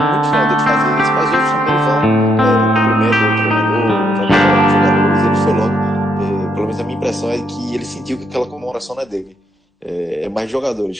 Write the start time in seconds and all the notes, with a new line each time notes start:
Already playing: G4
0.00 D3
0.33 A3
0.66 C4
1.00 G4
1.34 C4
1.68 D3
2.03 A2
2.39 C4
2.76 D#4
3.12 G4
3.51 D#4
3.90 G3
4.30 G2 D3 F3 A#3 D4 G4